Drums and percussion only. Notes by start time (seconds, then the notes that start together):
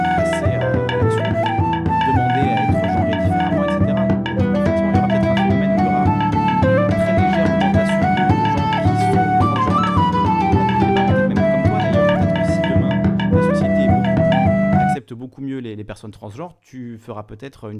0.05 bodhran
0.11 bodhran
0.18 bodhran
0.33 bodhran
0.45 bodhran
0.61 bodhran
0.74 bodhran
0.89 bodhran
1.01 bodhran
1.18 bodhran
1.25 bodhran
1.31 bodhran
1.46 bodhran
1.58 bodhran
1.73 bodhran
1.86 bodhran
2.01 bodhran
2.14 bodhran
2.30 bodhran
2.35 bodhran
2.42 bodhran
2.57 bodhran
2.69 bodhran
2.84 bodhran
2.97 bodhran
3.13 bodhran
3.25 bodhran
3.40 bodhran
3.47 bodhran
3.52 bodhran
3.68 bodhran
3.80 bodhran
3.97 bodhran
4.10 bodhran
4.26 bodhran
4.38 bodhran
4.66 bodhran
4.74 bodhran
4.94 bodhran
5.10 bodhran
5.23 bodhran
5.30 bodhran
5.37 bodhran
5.49 bodhran
5.78 bodhran
5.86 bodhran
6.05 bodhran
6.21 bodhran
6.33 bodhran
6.48 bodhran
6.62 bodhran
6.89 bodhran
6.97 bodhran
7.17 bodhran
7.33 bodhran
7.45 bodhran
7.53 bodhran
7.61 bodhran
7.74 bodhran
7.89 bodhran
8.02 bodhran
8.10 bodhran
8.17 bodhran
8.30 bodhran
8.45 bodhran
8.57 bodhran
8.66 bodhran
8.73 bodhran
8.85 bodhran
9.13 bodhran
9.40 bodhran
9.56 bodhran
9.67 bodhran
9.75 bodhran
9.83 bodhran
9.96 bodhran
10.25 bodhran
10.33 bodhran
10.53 bodhran
10.69 bodhran
10.82 bodhran
10.89 bodhran
10.97 bodhran
11.09 bodhran
11.37 bodhran
11.65 bodhran
11.80 bodhran
11.93 bodhran
12.00 bodhran
12.09 bodhran
12.21 bodhran
12.36 bodhran
12.48 bodhran
12.56 bodhran
12.64 bodhran
12.76 bodhran
12.91 bodhran
13.04 bodhran
13.12 bodhran
13.20 bodhran
13.33 bodhran
13.61 bodhran
13.69 bodhran
13.89 bodhran
14.05 bodhran
14.17 bodhran
14.25 bodhran
14.32 bodhran
14.45 bodhran
14.73 bodhran
14.81 bodhran